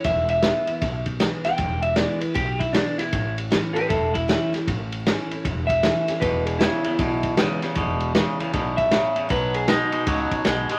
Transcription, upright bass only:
X:1
M:4/4
L:1/8
Q:"Swing" 1/4=156
K:E
V:1 name="Upright bass" clef=bass
E,,,3 z B,,,3 z | E,,,3 z B,,,3 z | A,,,3 z E,,,3 z | A,,,3 z E,,,3 z |
E,,,3 z B,,,3 z | E,,,3 z B,,,3 z | B,,,3 z C,, z B,,, z |]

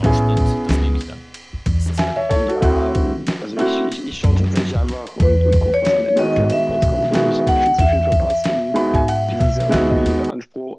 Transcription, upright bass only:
X:1
M:4/4
L:1/16
Q:"Swing 16ths" 1/4=93
K:E
V:1 name="Upright bass" clef=bass
A,,,3 z C,,2 z4 E,,3 z3 | =D,,3 z6 z F,,3 z3 | E,,3 z4 G,, z2 B,,3 z3 | E,,3 z4 G,,3 B,,2 =D,,2 ^D,,2 |]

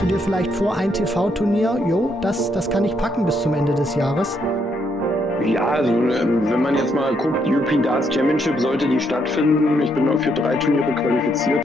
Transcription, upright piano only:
X:1
M:4/4
L:1/16
Q:"Swing 16ths" 1/4=103
K:Bb
V:1 name="Upright piano"
[B,FAd]2 [B,FA_d=d]3 z [B,FA_d=d]6 z4 | [B,FAd]2 [B,FAd]3 z [B,FAd]6 z2 [B,FGd]2- | [B,FGd]2 [B,FGcd]3 z [B,FGd]6 z2 [B,EGc]2- | [B,EGc]2 [B,EGc]3 z [B,EGc]6 z4 |
z16 |]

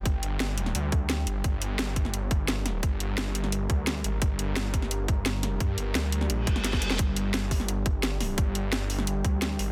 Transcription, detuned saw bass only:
X:1
M:4/4
L:1/8
Q:1/4=173
K:Gm
V:1 name="Detuned saw bass" clef=bass
G,,, G,,,3 D,,3 G,,, | G,,,4- G,,, G,,,3 | G,,,4- G,,, D,,2 _A,,, | G,,,4- G,,, G,,,3 |
G,, G,,, D,,2 B,,, G,,,3 | G,,,4- G,,, G,,,3 | G,,,4- G,,, D,,2 _A,,, |]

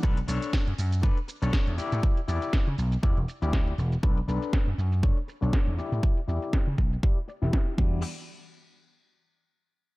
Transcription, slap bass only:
X:1
M:4/4
L:1/16
Q:"Swing 16ths" 1/4=120
K:Edor
V:1 name="Slap bass" clef=bass
B,,, z B,,, z2 F,, F,,2 z3 B,,, z E,, z A,, | z2 E,, z2 C, B,,, z E,, E,,, z D,,2 z E,,, z | B,,, z B,,, z2 F,, F,,2 z3 B,,, z E,, z A,, | z2 E,, z2 C, B,,, z4 E,,, z2 E,,2 |
z16 |]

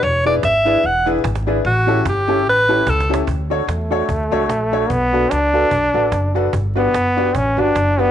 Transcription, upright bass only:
X:1
M:4/4
L:1/8
Q:"Swing" 1/4=148
K:D
V:1 name="Upright bass" clef=bass
E,,,2 ^G,,,2 E,,,2 G,,,2 | A,,,2 G,,,2 A,,,2 C,,2 | D,,2 E,,2 D,, C,, _B,,,2 | B,,,2 C,,2 B,,, A,,, F,,,2 |
G,,,2 F,,,2 A,,, G,,, F,,,2 |]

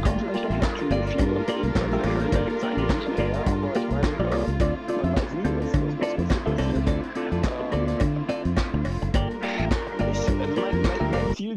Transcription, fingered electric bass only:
X:1
M:4/4
L:1/16
Q:"Swing 16ths" 1/4=106
K:Gdor
V:1 name="Fingered electric bass" clef=bass
G,,, z2 A,,, z2 G,,,2 G,,2 z C,, B,,,2 A,,,2 | G,,, z2 A,,, z2 G,,,2 G,,2 z C,, z B,,, C,, ^C,, | D,, z2 F,, z2 D,,2 D,2 z F,, z D,, C,, ^C,, | D,, z2 F,, z2 D,,2 D,2 z F,, z D,, F,,, ^F,,, |
G,,, z2 A,,, z2 G,,,2 G,,2 z F,, z D,, F,,, ^F,,, |]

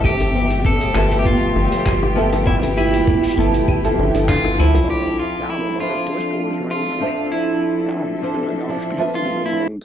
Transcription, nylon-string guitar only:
X:1
M:4/4
L:1/16
Q:1/4=99
K:Ddor
V:1 name="Nylon-string guitar"
z6 [F,B,Ae]8 [F,B,Ae]2- | [F,B,Ae]6 [F,B,EA]3 [F,B,EA]2 [F,B,EA]3 [F,DEc]2- | [F,DEc]2 z4 [F,Dce]8 [F,Dce]2- | [F,Dce]6 [F,DEc]3 [F,DEc]2 [F,DBe]4- [F,DBe] |]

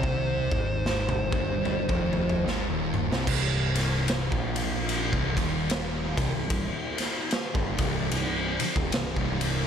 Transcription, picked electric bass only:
X:1
M:4/4
L:1/16
Q:"Swing" 1/4=74
K:Cm
V:1 name="Picked electric bass" clef=bass
C,,2 A,,,4 G,,,3 F,,,3 A,,, E,,,2 C,, | C,,,4- C,,, B,,,4 C,,, E,,,4 C,,, C,,,- | C,,, z4 G,,, C,,,2 C,,,2 z E,,, C,,, C,,,3 |]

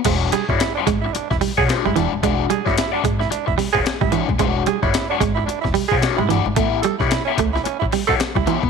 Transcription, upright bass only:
X:1
M:4/4
L:1/16
Q:"Swing 16ths" 1/4=110
K:Emix
V:1 name="Upright bass" clef=bass
E,,,2 z =G,,, z2 ^G,,,2 z E,,, z B,,, z G,,, E,,, ^D,,, | E,,,2 z =G,,, z2 ^G,,,2 z E,,, z E,,, z G,,, z ^D,,, | E,,,2 z =G,,, z2 ^G,,,2 z E,,, z B,,, z G,,, =G,,, ^G,,, | A,,,2 z B,,, z2 C,,2 z A,,, z A,,, z C,, z ^D,,, |]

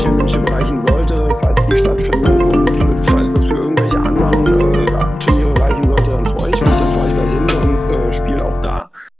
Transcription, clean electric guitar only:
X:1
M:4/4
L:1/16
Q:1/4=109
K:F
V:1 name="Clean electric guitar"
z c d z d z c z2 B z c z d z B | z c d z d z c z2 A z c z d z B | z c d z d z c z2 B z G z A z B | A2 z12 z2 |]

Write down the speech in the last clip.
Championship reichen sollte, falls die stattfindet und falls es für irgendwelche anderen äh, Turniere reichen sollte, dann freue ich mich, dann fahre ich da hin und äh, spiele auch da.